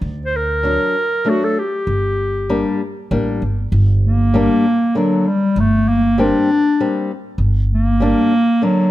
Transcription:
0.01 D2
0.25 C5
0.36 A#4
0.63 F#3 D4
1.25 F#3 A3 D4
1.29 F#4
1.44 A4
1.59 G4
1.87 G1
2.49 G3 A#3 D4
3.11 A1 G3 A#3 D4
3.42 G1
3.72 G1
4.05 A#3
4.34 G3 A#3 D4
4.95 D3 F#3 A#3 D4
5.28 G3
5.56 G1 A3
5.88 A#3
6.18 G3 A#3 C4 D4
6.80 G3 A#3 C4
7.38 G1
7.73 A#3
8.00 G3 A#3 D4
8.62 D3 F#3 A#3 D4

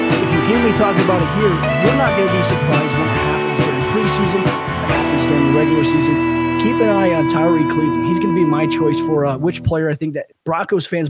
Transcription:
Already playing: G3 B3 D4 E4
0.10 E2 G2 B2 E3 G3 B3 D4 E4 F#4, snare, open hi-hat
0.32 E2 B2 E3 G3 B3 D4 E4 G4, kick, open hi-hat
0.53 E2 B2 E3 G3 B3 D4 E4, open hi-hat
0.75 kick, open hi-hat
0.97 E2 B2 E3 G3 B3 D4 E4, snare, open hi-hat
1.08 A1
1.17 D2 D3 A3 B3 D4 F#4, kick, open hi-hat
1.39 D3 A3 B3 D4 F#4, open hi-hat
1.63 E5, open hi-hat
1.83 D2 D3 A3 B3 D4 F#4, snare, open hi-hat
2.05 D3 A3 B3 D4 F#4 D5, kick, open hi-hat
2.27 A1 D3 A3 B3 D4 F#4, open hi-hat
2.50 B4, kick, open hi-hat
2.61 D3
2.71 D3 A3 B3 D4 F#4 A4, snare, open hi-hat
2.92 D3 A3 B3 D4 F#4, kick, open hi-hat
3.04 A2
3.15 D2 D3 A3 C4 F#4, kick, open hi-hat
3.37 open hi-hat
3.58 F#2 D3 A3 C4 F#4, snare, open hi-hat
3.80 D3 A3 C4 F#4, kick, open hi-hat
4.02 D2 D3 A3 C4 F#4, open hi-hat
4.23 kick, open hi-hat
4.45 F#2 D3 A3 C4 F#4, snare, open hi-hat
4.67 E2 D3 A3 C4 F#4, kick, open hi-hat
4.87 E1 E2 B2 E3 G3 D4 E4, kick, floor tom, crash
4.91 B3 E4

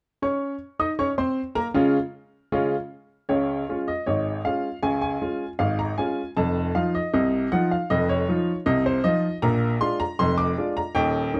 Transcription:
0.22 C#4 C#5 C#6
0.79 D#4 D#5 D#6
0.99 C#4 C#5 C#6
1.18 C4 C5 C6
1.55 A#3 A#4 A#5
1.74 C#3 G#3 C#4 F4
2.52 C#3 G#3 C#4 F4
3.29 C#2 C#3 C#5
3.69 G#3 C#4 F4
3.88 D#5
4.06 G#1 G#2 C#5
4.45 G#3 C#4 F4 F5
4.83 C#2 C#3 G#5
5.02 G#5
5.21 G#3 C#4 F4
5.59 G#1 G#2 F5
5.79 A#5
5.98 G#3 C#4 F4 G#5
6.37 F1 F2 A5
6.75 F3 D#4 F4 F5
6.95 D#5
7.13 C2 C3 D#5
7.52 F3 D#4 F4 F#5
7.71 F5
7.90 F1 F2 D#5
8.09 C#5
8.29 F3 D#4 F4
8.66 C2 C3 D#5
8.86 C5
9.04 F3 D#4 F4 D#5
9.42 A#1 A#2 A#5
9.81 G#3 D4 F4 C6
10.00 A#5
10.19 F1 F2 C6
10.38 D6
10.58 G#3 D4 F4
10.77 A#5
10.95 D#1 D#2 G5
11.34 A#3 C#4 D#4

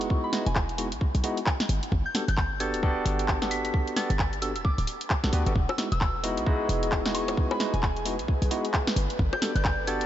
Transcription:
Already playing: G#3 B3 D#4 E4 F#4
0.01 closed hi-hat
0.10 kick
0.24 B5
0.33 G#3 B3 D#4 E4 F#4, snare, open hi-hat
0.46 E1 G#5, closed hi-hat
0.55 kick, clap
0.69 closed hi-hat
0.78 G#3 B3 D#4 E4 F#4, open hi-hat
0.92 B1, closed hi-hat
1.01 kick
1.15 B1, open hi-hat
1.24 G#3 B3 D#4 E4 F#4, open hi-hat
1.37 closed hi-hat
1.46 kick, clap
1.60 snare, closed hi-hat
1.69 G1, open hi-hat
1.83 closed hi-hat
1.92 G1, kick
2.06 G6
2.15 B3 D4 F#4 G4 A4 G6, snare, open hi-hat
2.28 G1 G6, closed hi-hat
2.37 kick, clap
2.60 B3 D4 F#4 G4 A4 A6, open hi-hat
2.74 D1, closed hi-hat
2.83 B3 D4 F#4 G4 A4, kick
3.06 G1, open hi-hat
3.19 closed hi-hat
3.28 kick, clap
3.42 B3 D4 F#4 G4 A4, snare, closed hi-hat
3.51 B6, open hi-hat
3.65 B6, closed hi-hat
3.74 kick
3.87 closed hi-hat
3.96 B3 D4 F#4 G4 A4 A6, snare, open hi-hat
4.10 G1, closed hi-hat
4.19 kick, clap
4.33 closed hi-hat
4.42 B3 D4 F#4 G4 A4 E6, open hi-hat
4.56 D1 E6, closed hi-hat
4.65 D6, kick
4.78 D1 D6, open hi-hat
4.87 open hi-hat
5.01 closed hi-hat
5.10 kick, clap
5.24 B1 B3 D4 F#4 G4 A4, snare, closed hi-hat
5.33 D2 B3 D4 F#4 G4 B4, open hi-hat
5.46 G1 B3 D4 F#4 G4 A4, closed hi-hat
5.56 E1 G#4 B4, kick
5.69 E6, high bongo
5.78 G#3 B3 D#4 E4 F#4 E6, snare, open hi-hat
5.92 E1 E6, closed hi-hat
6.01 kick, clap
6.24 G#3 B3 D#4 E4 F#4, open hi-hat
6.37 B1, closed hi-hat
6.46 G#3 B3 D#4 E4 F#4, kick
6.69 E1, open hi-hat
6.83 closed hi-hat
6.92 kick, clap
7.06 G#3 B3 D#4 E4 F#4, snare, closed hi-hat
7.15 C#6, open hi-hat
7.28 closed hi-hat, high bongo
7.37 kick
7.51 B5, high bongo
7.60 G#3 B3 D#4 E4 F#4, snare, open hi-hat
7.74 E1 G#5, closed hi-hat
7.83 kick, clap
7.96 closed hi-hat
8.05 G#3 B3 D#4 E4 F#4, open hi-hat
8.19 B1, closed hi-hat
8.28 kick
8.42 B1, open hi-hat
8.51 G#3 B3 D#4 E4 F#4, open hi-hat
8.65 closed hi-hat
8.74 kick, clap
8.87 snare, closed hi-hat
8.96 G1 A4 D5, open hi-hat
9.10 closed hi-hat
9.19 G1, kick
9.33 G6, high bongo
9.42 B3 D4 F#4 G4 A4, snare, open hi-hat
9.55 G1 G6, closed hi-hat
9.65 kick, clap
9.87 B3 D4 F#4 G4 A4 A6, open hi-hat
10.01 D1, closed hi-hat

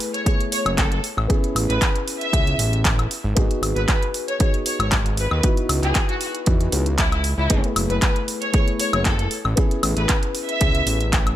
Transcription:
Already playing: A3 B3 E4 G#4
0.00 open hi-hat
0.14 C#5, closed hi-hat
0.25 A3 B3 E4 G#4 C#5, kick, closed hi-hat
0.40 closed hi-hat
0.52 C#5, open hi-hat
0.65 F#1 C#5, closed hi-hat, high woodblock
0.78 A4, kick, clap, closed hi-hat
0.92 A4, closed hi-hat
1.04 open hi-hat
1.17 A1, high woodblock
1.28 B3 C#4 E4 G#4, kick, closed hi-hat
1.44 closed hi-hat
1.55 A1, open hi-hat, high woodblock
1.69 A1 B4, closed hi-hat
1.82 kick, clap, closed hi-hat
1.96 closed hi-hat
2.08 open hi-hat
2.21 E5, closed hi-hat
2.32 C#2 B3 C#4 E4 G#4, kick, closed hi-hat
2.47 closed hi-hat
2.59 A1, open hi-hat
2.73 closed hi-hat
2.85 kick, clap, closed hi-hat
2.99 closed hi-hat, high woodblock
3.11 open hi-hat
3.24 G#1
3.35 G#1 B3 D#4 F#4 G#4, kick, closed hi-hat
3.51 closed hi-hat
3.62 G#1, open hi-hat, high woodblock
3.76 G#1 B4, closed hi-hat
3.88 B4, kick, clap, closed hi-hat
4.03 closed hi-hat
4.14 open hi-hat
4.28 C#5, closed hi-hat
4.39 B3 D#4 F#4 G#4 C#5, kick, closed hi-hat
4.54 closed hi-hat
4.66 C#5, open hi-hat
4.80 G#1 C#5, closed hi-hat, high woodblock
4.92 kick, clap, closed hi-hat
5.06 closed hi-hat
5.17 B4, open hi-hat
5.31 D#2 B4, high woodblock
5.42 B3 D#4 E4 F#4, kick, closed hi-hat
5.57 closed hi-hat
5.69 C#2, open hi-hat, high woodblock
5.83 C#2 G#4, clap, closed hi-hat
5.95 kick, clap, closed hi-hat
6.09 F#4, closed hi-hat
6.21 F#4, open hi-hat
6.35 closed hi-hat
6.46 E2 B3 D#4 E4 F#4, kick, closed hi-hat
6.61 closed hi-hat
6.72 C#2 B3 D#4 E4 F#4, open hi-hat
6.86 closed hi-hat
6.98 E4, kick, clap, closed hi-hat
7.12 E4, closed hi-hat, high woodblock
7.24 open hi-hat
7.38 C#2 E4
7.49 F#1 A3 B3 E4 G#4, kick, closed hi-hat
7.64 closed hi-hat
7.76 F#1, open hi-hat, high woodblock
7.89 F#1 B4, closed hi-hat
8.02 B4, kick, clap, closed hi-hat
8.16 closed hi-hat
8.28 open hi-hat
8.42 C#5, closed hi-hat
8.52 A3 B3 E4 G#4 C#5, kick, closed hi-hat
8.68 closed hi-hat
8.79 C#5, open hi-hat
8.93 F#1 C#5, closed hi-hat, high woodblock
9.05 A4, kick, clap, closed hi-hat
9.19 A4, closed hi-hat
9.31 open hi-hat
9.45 A1, high woodblock
9.56 B3 C#4 E4 G#4, kick, closed hi-hat
9.71 closed hi-hat
9.83 A1, open hi-hat, high woodblock
9.97 A1 B4, closed hi-hat
10.09 kick, clap, closed hi-hat
10.23 closed hi-hat
10.35 open hi-hat
10.49 E5, closed hi-hat
10.60 C#2 B3 C#4 E4 G#4, kick, closed hi-hat
10.75 closed hi-hat
10.86 A1, open hi-hat
11.01 closed hi-hat
11.13 kick, clap, closed hi-hat
11.27 closed hi-hat, high woodblock

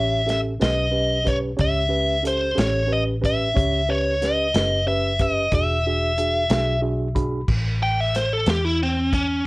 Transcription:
Already playing: A1 C#4 G4 C#5 E5
0.26 C#4 G4 A4 E5, snare, closed hi-hat
0.60 B1 C#4 G4 B4 D#5, snare, closed hi-hat
0.91 C#4 G4 B4
1.24 C#4 G4 B4 C#5, kick, closed hi-hat
1.57 C#2 C#4 G4 C#5, kick, closed hi-hat
1.61 E5
1.89 C#4 G4 B4
2.23 C#4 G4 A4, closed hi-hat
2.27 C5
2.55 A1 C#4 G4 A4 C#5, closed hi-hat
2.59 snare
2.87 C#4 G4 B4
2.92 D#5
3.21 C#4 G4 B4, kick, closed hi-hat
3.25 E5
3.54 C#2 C#4 G4 C#5, kick, closed hi-hat
3.88 C#4 G4 B4 C#5
4.21 C#4 G4 B4 D#5, snare, closed hi-hat
4.54 F#1 C#4 G4 B4, snare, closed hi-hat
4.86 C#4 G4 B4 E5
5.19 C#4 G4 B4 D#5, kick, closed hi-hat
5.52 E1 D4 F#4 G#4 E5, kick, closed hi-hat
5.86 D4 F#4 G#4
6.18 D4 F#4 G#4, closed hi-hat
6.50 B1 D4 F#4 G#4, snare, closed hi-hat
6.82 D4 F#4 G#4 E5
7.15 D4 F#4 G#4 B5, kick, closed hi-hat
7.48 A1, kick, crash
7.83 G5
8.00 E5
8.15 C5, snare, closed hi-hat
8.33 A4
8.46 E2 G4, snare, closed hi-hat
8.65 E4
8.83 C4
9.13 C#4, kick, closed hi-hat

